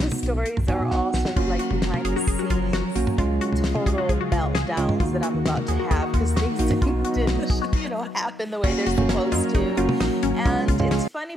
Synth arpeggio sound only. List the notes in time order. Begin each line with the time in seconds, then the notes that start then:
1.36 F4
1.59 F#4
2.05 G#4
2.16 F#4
2.28 G#4
2.39 F#4
2.50 F4
2.73 F#4
3.19 F4
3.41 F#4
3.87 G#4
3.98 F#4
4.09 G#4
4.21 F#4
4.32 F4
4.55 G#4
5.00 F4
5.23 F#4
5.68 G#4
5.79 F#4
5.91 G#4
6.02 F#4
6.14 F4
6.36 F#4
6.82 F4
7.04 F#4
7.50 G#4
7.62 F#4
8.64 C#4
8.87 F#4
9.09 C#4
9.32 F4
9.55 D#4
9.78 F4
10.00 D#4
10.23 C#4
10.46 C#4
10.68 F4
10.91 C#4